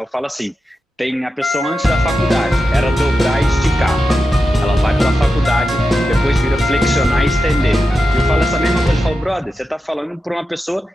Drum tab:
CC |----------------|----------------|----------------|----------------|
HH |----------------|x-x-x-x-x-x-x-x-|x-x-x-x-x-x-x-x-|x-x-x-x-x-x-x-x-|
SD |----------------|----o-------o---|----o-------o---|----o-------o---|
BD |----------------|o-----o-o-----o-|o-----o-o-o---o-|------o-o-----o-|

CC |--------------x-|----------------|
HH |x-x-x-x---------|----------------|
SD |----o---o-o-oo--|----------------|
BD |o-o---o-o-----o-|----------------|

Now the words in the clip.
Eu falo assim: tem a pessoa antes da faculdade, era dobrar e esticar. Ela vai pela faculdade, depois vira flexionar e estender. E eu falo essa mesma coisa, eu falo, brother, você está falando para uma pessoa